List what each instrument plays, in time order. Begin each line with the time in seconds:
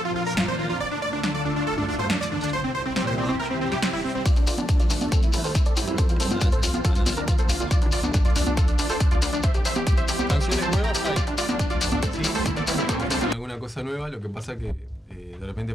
Already playing: analog synth pad A#2 F3 C4 D4 A#4
0.05 supersaw synth F4
0.16 supersaw synth F4
0.26 supersaw synth A#4
0.37 supersaw synth F4, snare
0.48 supersaw synth C5
0.59 supersaw synth F4
0.70 supersaw synth F4
0.80 analog synth pad D2 D3 A3 F4 A4, supersaw synth D5
0.91 supersaw synth D4
1.02 supersaw synth D5
1.13 supersaw synth D4
1.23 supersaw synth D4, snare
1.34 supersaw synth D5
1.45 supersaw synth D4
1.56 supersaw synth D4
1.67 supersaw synth A4
1.78 supersaw synth D4
1.88 supersaw synth D4
1.99 supersaw synth C5
2.10 supersaw synth D4, snare
2.21 supersaw synth D5
2.31 supersaw synth D4
2.42 supersaw synth D4
2.53 analog synth pad C2 C3 G3 E4 G4, supersaw synth C5
2.64 supersaw synth C4
2.75 supersaw synth C5
2.85 supersaw synth C4
2.96 supersaw synth C4, snare
3.07 supersaw synth C5
3.18 supersaw synth C4
3.29 supersaw synth C4
3.39 supersaw synth A#4
3.50 supersaw synth C4
3.61 supersaw synth C4
3.72 supersaw synth G4, snare
3.82 supersaw synth C4, snare
3.93 supersaw synth E4
4.04 supersaw synth C4
4.15 supersaw synth C4
4.26 analog synth pad F3 A3 D4, supersaw synth F4 D5, kick, closed hi-hat, shekere
4.36 analog synth bass D2, supersaw synth D4, closed hi-hat, shekere
4.47 analog synth bass D2, supersaw synth F4 D5, open hi-hat, shekere
4.58 analog synth bass D2, supersaw synth D4, closed hi-hat, high conga, shekere
4.69 supersaw synth D4, kick, closed hi-hat, shekere
4.80 supersaw synth F4 D5, closed hi-hat, shekere
4.90 analog synth bass D2, supersaw synth D4, open hi-hat, shekere
5.01 analog synth bass D1, supersaw synth D4, closed hi-hat, high conga, shekere
5.12 analog synth pad G3 C4, supersaw synth C4 A4, kick, closed hi-hat, shekere
5.22 supersaw synth E4, closed hi-hat, shekere
5.33 analog synth bass A1, supersaw synth E4, open hi-hat, shekere
5.44 analog synth bass A1, supersaw synth A4 C5, open hi-hat, shekere
5.55 supersaw synth E4, kick, closed hi-hat, shekere
5.65 supersaw synth A4 D5, closed hi-hat, shekere
5.77 analog synth bass A1, supersaw synth E4, open hi-hat, shekere
5.87 analog synth bass A1, supersaw synth E4, closed hi-hat, shekere
5.98 analog synth pad F3, supersaw synth A4 C5, kick, closed hi-hat, shekere
6.09 analog synth bass F1, supersaw synth F4, closed hi-hat, shekere
6.20 analog synth bass F1, supersaw synth A4 C5, open hi-hat, shekere
6.31 analog synth bass F1, supersaw synth F4, closed hi-hat, high conga, shekere
6.41 supersaw synth F4, kick, closed hi-hat, shekere
6.52 supersaw synth A4 C5, closed hi-hat, shekere
6.63 analog synth bass F1, supersaw synth F4, open hi-hat, shekere
6.74 analog synth bass F2, supersaw synth F4, closed hi-hat, high conga, shekere
6.84 analog synth pad D3 A#3, supersaw synth F4 A4, kick, closed hi-hat, shekere
6.95 supersaw synth F4, closed hi-hat, shekere
7.06 analog synth bass A#1, supersaw synth F4, open hi-hat, high conga, shekere
7.17 analog synth bass A#1, supersaw synth D4 A#4, closed hi-hat, shekere
7.28 supersaw synth F4, kick, closed hi-hat, shekere
7.39 supersaw synth A4 C5, closed hi-hat, shekere
7.49 analog synth bass A#1, supersaw synth F4, open hi-hat, shekere
7.60 analog synth bass A#1, supersaw synth F4, closed hi-hat, shekere
7.71 analog synth pad F3 A3 D4, supersaw synth F4 D5, kick, closed hi-hat, shekere
7.82 analog synth bass D2, supersaw synth D4, closed hi-hat, shekere
7.92 analog synth bass D2, supersaw synth F4 D5, open hi-hat, shekere
8.03 analog synth bass D2, supersaw synth D4, closed hi-hat, high conga, shekere
8.14 supersaw synth D4, kick, closed hi-hat, shekere
8.25 supersaw synth F4 D5, closed hi-hat, shekere
8.36 analog synth bass D2, supersaw synth D4, open hi-hat, shekere
8.46 supersaw synth D4, closed hi-hat, high conga, shekere
8.57 supersaw synth F4 A4, kick, closed hi-hat, shekere
8.68 supersaw synth D4, closed hi-hat, shekere
8.79 analog synth bass D2, supersaw synth D4, open hi-hat, shekere
8.90 analog synth bass D2, supersaw synth A4 C5, open hi-hat, shekere
9.00 supersaw synth D4, kick, closed hi-hat, shekere
9.11 supersaw synth F4 D5, closed hi-hat, shekere
9.22 analog synth bass D2, supersaw synth D4, open hi-hat, shekere
9.33 analog synth bass D2, supersaw synth D4, closed hi-hat, shekere
9.42 analog synth pad E3 G3 C4, supersaw synth C5 E5, kick, closed hi-hat, shekere
9.54 analog synth bass C2, supersaw synth G4, closed hi-hat, shekere
9.65 analog synth bass C2, supersaw synth C5 E5, open hi-hat, shekere
9.75 analog synth bass C2, supersaw synth G4, closed hi-hat, high conga, shekere
9.87 supersaw synth G4, kick, closed hi-hat, shekere
9.97 supersaw synth C5 E5, closed hi-hat, shekere
10.08 analog synth bass C2, supersaw synth G4, open hi-hat, shekere
10.19 analog synth bass G1, supersaw synth G4, high conga, shekere
10.30 supersaw synth C5 E5, kick, closed hi-hat, shekere
10.41 supersaw synth G4, closed hi-hat, shekere
10.51 analog synth bass C2, supersaw synth G4, open hi-hat, high conga, shekere
10.62 analog synth bass C2, supersaw synth C5 A5, closed hi-hat, shekere
10.72 supersaw synth G4, kick, closed hi-hat, shekere
10.84 supersaw synth G5 A#5, closed hi-hat, shekere
10.95 analog synth bass C2, supersaw synth G4, open hi-hat, shekere
11.05 analog synth bass C2, supersaw synth G4, closed hi-hat, shekere
11.16 analog synth pad F3 A3 D4, supersaw synth F4 D5, kick, closed hi-hat, riser, shekere
11.27 analog synth bass D2, supersaw synth D4, closed hi-hat, shekere
11.38 analog synth bass D2, supersaw synth F4 D5, open hi-hat, shekere
11.49 analog synth bass D2, supersaw synth D4, closed hi-hat, high conga, shekere
11.59 supersaw synth D4, kick, closed hi-hat, shekere
11.70 supersaw synth F4 D5, closed hi-hat, shekere
11.81 analog synth bass D2, supersaw synth D4, open hi-hat, shekere
11.91 supersaw synth D4, closed hi-hat, high conga, shekere
12.03 analog synth pad G3 C4, supersaw synth C4 A4, kick, closed hi-hat, shekere
12.13 supersaw synth E4, closed hi-hat, shekere
12.24 analog synth bass A1, supersaw synth E4, open hi-hat, shekere
12.35 analog synth bass A1, supersaw synth A4 C5, open hi-hat, shekere
12.46 supersaw synth E4, kick, closed hi-hat, shekere
12.56 supersaw synth A4 D5, closed hi-hat, shekere
12.67 analog synth bass A1, supersaw synth E4, open hi-hat, shekere
12.78 analog synth bass A1, supersaw synth E4, closed hi-hat, shekere
12.89 analog synth pad F3, supersaw synth A4 C5, kick, closed hi-hat, shekere
13.00 analog synth bass F1, supersaw synth F4, closed hi-hat, shekere
13.10 supersaw synth A4 C5, open hi-hat, shekere
13.21 supersaw synth F4, closed hi-hat, high conga, shekere